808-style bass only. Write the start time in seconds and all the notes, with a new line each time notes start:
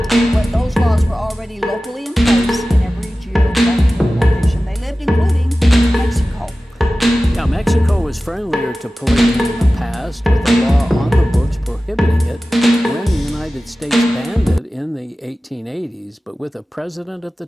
Already playing: D#1
0.33 D#1
0.55 D#1
0.76 D#2
0.98 D#1
2.17 D#1
2.71 A#1
3.03 G#1
3.35 A#1
3.78 A#1
4.00 A#2
4.22 A#1
4.43 G#1
5.08 D#2
5.62 B1
6.05 G#2
6.16 D#1
6.81 D#1
7.24 D#1
7.45 D#1
7.67 D#2
7.89 D#1
9.07 D#1
9.61 A#1
9.94 G#1
10.26 A#1
10.69 A#1
10.91 A#2
11.12 A#1
11.34 G#1
11.99 D#2
13.07 D#1
14.36 D#1
14.47 D#2